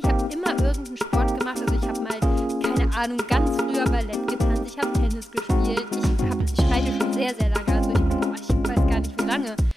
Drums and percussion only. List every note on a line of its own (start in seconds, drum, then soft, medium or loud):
0.04 kick loud
0.04 shaker medium
0.19 shaker soft
0.31 shaker medium
0.46 cross-stick loud
0.46 shaker medium
0.58 kick medium
0.58 shaker medium
0.74 shaker medium
0.85 shaker medium
1.00 cross-stick loud
1.00 shaker medium
1.13 kick loud
1.13 shaker medium
1.28 shaker medium
1.40 cross-stick loud
1.40 shaker medium
1.56 shaker medium
1.68 kick medium
1.68 cross-stick medium
1.68 shaker medium
1.82 shaker medium
1.95 shaker medium
2.10 cross-stick medium
2.10 shaker medium
2.22 kick loud
2.22 shaker medium
2.37 shaker soft
2.50 shaker medium
2.64 cross-stick loud
2.64 shaker medium
2.76 kick loud
2.76 shaker medium
2.92 shaker medium
3.04 shaker medium
3.19 cross-stick loud
3.19 shaker medium
3.31 kick loud
3.31 shaker medium
3.46 shaker medium
3.59 cross-stick loud
3.59 shaker medium
3.75 shaker medium
3.86 kick medium
3.86 cross-stick medium
3.86 shaker medium
4.01 shaker soft
4.13 shaker medium
4.28 cross-stick medium
4.28 shaker medium
4.41 kick loud
4.41 shaker medium
4.56 shaker soft
4.68 shaker medium
4.82 cross-stick loud
4.82 shaker medium
4.95 kick medium
4.95 shaker medium
5.10 shaker medium
5.22 shaker medium
5.37 cross-stick loud
5.37 shaker medium
5.50 kick loud
5.50 shaker medium
5.65 shaker soft
5.77 cross-stick loud
5.77 shaker medium
5.93 shaker medium
6.04 kick medium
6.04 snare soft
6.04 shaker medium
6.19 mid tom medium
6.19 shaker medium
6.31 shaker medium
6.40 floor tom loud
6.47 shaker medium
6.59 kick loud
6.59 crash medium
6.59 shaker medium
6.74 shaker medium
6.86 shaker medium
7.01 cross-stick loud
7.01 shaker medium
7.13 shaker medium
7.29 shaker medium
7.40 kick medium
7.40 shaker medium
7.55 cross-stick loud
7.55 shaker medium
7.68 kick medium
7.68 shaker medium
7.83 shaker medium
7.95 kick loud
7.95 cross-stick loud
7.95 shaker medium
8.11 shaker medium
8.22 cross-stick medium
8.22 shaker medium
8.37 shaker medium
8.50 kick medium
8.50 shaker medium
8.65 cross-stick medium
8.65 shaker medium
8.77 kick loud
8.77 shaker medium
8.92 shaker soft
9.04 shaker medium
9.19 cross-stick loud
9.19 shaker medium
9.31 shaker medium
9.47 shaker medium
9.58 kick medium
9.58 shaker medium